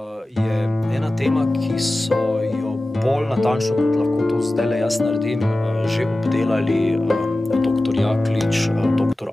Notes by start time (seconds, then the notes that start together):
0.36 A2
0.83 E3
1.25 C4
1.70 E4
2.11 C5
2.52 C4
2.95 A2
3.36 A3
3.78 D4
4.19 F4
4.58 D5
4.99 D4
5.41 A2
5.84 E3
6.25 C4
6.69 E4
7.10 C5
7.53 C4
7.97 A2
8.40 E3
8.83 C4